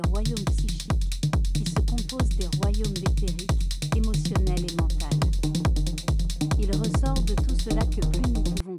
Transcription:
<<
  \new Staff \with { instrumentName = "Synth arpeggio sound" } { \clef bass \time 4/4 \key ees \mixolydian \tempo 4 = 139 r8 ees16 f16 r16 ees16 f16 r16 ees16 f16 r16 ees16 f16 r16 ees16 f16 | r16 ees16 f16 r16 ees16 f16 r16 ees16 f16 r16 ees16 f16 r16 ees16 f16 r16 | ees16 f16 r16 ees16 f16 r16 ees16 f16 r16 ees16 f16 r16 ees16 f16 r16 ees16 | f16 r16 ees16 f16 r16 ees16 f16 r16 ees16 f16 r16 ees16 r8 ees16 f16 |
r16 ees16 f16 r16 ees16 f16 r16 ees16 f16 r16 ees16 f16 r16 ees16 f16 r16 | }
  \new Staff \with { instrumentName = "Sub bass" } { \clef bass \time 4/4 \key ees \mixolydian r1 | r1 | r1 | r1 |
r16 f,,16 f,,16 f,,16 r16 f,,16 r16 f,,16 r16 f,,16 f,,16 f,,16 r16 f,,16 r16 f,,16 | }
  \new DrumStaff \with { instrumentName = "Drums" } \drummode { \time 4/4 <hh bd>16 hh16 hh16 hh16 <hh bd>16 hh16 hh16 hh16 <hh bd>16 hh16 hh16 hh16 <hh bd>16 hh16 hh16 hh16 | <hh bd>16 hh16 hh16 hh16 <hh bd>16 hh16 hh16 hh16 <hh bd>16 hh16 hh16 hh16 <hh bd>16 hh16 hh16 hh16 | <hh bd>16 hh16 hh16 hh16 <hh bd>16 hh16 hh16 hh16 <hh bd>16 hh16 hh16 hh16 <hh bd>16 hh16 hh16 hh16 | <hh bd>16 hh16 hh16 hh16 <hh bd>16 hh16 hh16 hh16 <hh bd>16 hh16 hh16 hh16 <hh bd>16 hh16 hh16 hh16 |
<hh bd>16 hh16 hh16 hh16 <hh bd>16 hh16 hh16 hh16 <hh bd>16 hh16 hh16 hh16 <hh bd>16 hh16 hh16 hh16 | }
>>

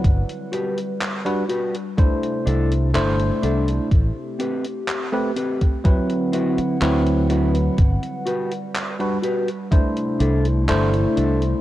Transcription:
<<
  \new Staff \with { instrumentName = "Clean electric guitar" } { \time 4/4 \key g \major \tempo 4 = 62 r8 <fis' g' b'>16 r8. <fis' g' b'>16 r8. <d' e' a'>16 r8. <d' e' a'>16 r16 | r8 <c' g' b'>16 r8. <c' g' b'>16 r8. <c' e' fis' b'>16 r8. <c' e' fis' b'>16 r16 | r8 <fis' g' b'>16 r8. <fis' g' b'>16 r8. <d' e' a'>16 r8. <d' e' a'>16 r16 | }
  \new Staff \with { instrumentName = "Tine electric piano" } { \time 4/4 \key g \major r4 r16 <g d' fis' b'>16 r8 <a d' e' c''>4 <a d' e' c''>4 | r4 r16 <a c' g' b'>16 r8 <fis c' e' b'>4 <fis c' e' b'>4 | r4 r16 <g d' fis' b'>16 r8 <a d' e' c''>4 <a d' e' c''>4 | }
  \new Staff \with { instrumentName = "Ambient pad" } { \time 4/4 \key g \major << { <b' fis''>2 <c d' e'>2 | <c' g'>2 <b' fis''>2~ | <b' fis''>2 <c d' e'>2 | } \\ { g2 a2~ | a2 <d e'>2 | g2 a2 | } >> }
  \new Staff \with { instrumentName = "Fingered electric bass" } { \clef bass \time 4/4 \key g \major g,,8 r2 c,8 g,,8 c,8 | a,,8 r2 r8 d,4 | g,,8 r2 c,8 g,,8 c,8 | }
  \new DrumStaff \with { instrumentName = "Drums" } \drummode { \time 4/4 <hh bd>16 hh16 hh16 hh16 <hc hh>16 hh16 hh16 hh16 <hh bd>16 hh16 hh16 hh16 <hc hh>16 hh16 hh16 hh16 | <hh bd>8 hh16 hh16 <hc hh>8 hh16 <hh bd>16 <hh bd>16 hh16 hh16 hh16 <hc hh>16 hh16 hh16 hh16 | <hh bd>16 hh16 hh16 hh16 <hc hh>16 hh16 hh16 hh16 <hh bd>16 hh16 hh16 hh16 <hc hh>16 hh16 hh16 hh16 | }
>>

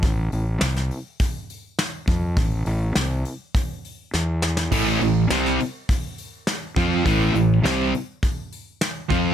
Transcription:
<<
  \new Staff \with { instrumentName = "Distorted electric guitar" } { \clef bass \time 4/4 \key a \minor \tempo 4 = 103 r1 | r1 | <a, e a>8 <a, e>8 <c g c'>8 r2 <f c' f'>8 | <a, e a>8 <a, e>8 <c g c'>8 r2 <f c' f'>8 | }
  \new Staff \with { instrumentName = "Overdriven electric guitar" } { \clef bass \time 4/4 \key a \minor r1 | r1 | <a, e a>8 <a, e>8 <c g c'>8 r2 <f c' f'>8 | <a, e a>8 <a, e>8 <c g c'>8 r2 <f c' f'>8 | }
  \new Staff \with { instrumentName = "Fingered electric bass" } { \clef bass \time 4/4 \key a \minor a,,8 a,,8 c,8 r2 f,8 | a,,8 a,,8 c,8 r4. e,4 | a,,8 a,,8 c,8 r2 f,8 | a,,8 a,,8 c,8 r2 f,8 | }
  \new DrumStaff \with { instrumentName = "Drums" } \drummode { \time 4/4 <hho bd>8 hho8 <hho sn>16 sn16 hho8 <hho bd>8 hho8 <hho sn>8 <hho bd>8 | <hho bd>8 hho8 <hho sn>8 hho8 <hho bd>8 hho8 sn8 sn16 sn16 | <cymc hho bd>8 hho8 <hho sn>16 sn16 hho8 <hho bd>8 hho8 <hho sn>8 <hho bd>8 | <hho bd>8 hho8 <hho sn>8 hho8 <hho bd>8 hho8 <hho sn>8 <hho bd>8 | }
>>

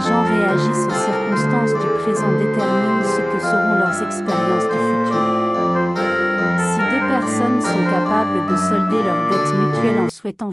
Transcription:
<<
  \new Staff \with { instrumentName = "Oboe" } { \time 4/4 \key f \major \tempo 4 = 71 a'16 bes'16 c''8 a'16 bes'16 c''8 d''8 c''4. | f''8 e''8 d''8 c''8 d''8. c''16 bes'8. a'16 | bes'16 c''16 d''8 bes'16 c''16 d''8 e''8 d''4~ d''16 r16 | }
  \new Staff \with { instrumentName = "Flute" } { \time 4/4 \key f \major f'4 a'2 g'4 | f'4 a'4 f'4. r8 | d'2. fis'8 a'8 | }
  \new Staff \with { instrumentName = "Harpsichord" } { \time 4/4 \key f \major r4 <c' f'>4 r4 <c' g'>4 | r4 <c' a'>4 c'4 <c' a'>4 | r4 <d' g'>4 r4 <d' a'>4 | }
  \new Staff \with { instrumentName = "Harpsichord" } { \clef bass \time 4/4 \key f \major f,8 d,8 c,8 d,8 e,8 d,8 c,8 e,8 | f,8 g,8 a,8 bes,8 a,8 f,8 g,8 f,8 | g,8 a,8 f,8 g,8 fis,8 bes,8 d8 bes,8 | }
  \new Staff \with { instrumentName = "Cello" } { \clef bass \time 4/4 \key f \major f,8 d,8 c,8 d,8 e,8 d,8 c,8 e,8 | f,8 g,8 a,8 bes,8 a,8 f,8 g,8 f,8 | g,8 a,8 f,8 g,8 fis,8 bes,8 d8 bes,8 | }
>>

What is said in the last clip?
gens réagissent aux circonstances du présent détermine ce que seront leurs expériences du futur. Si deux personnes sont capables de solder leurs dettes mutuelles en souhaitant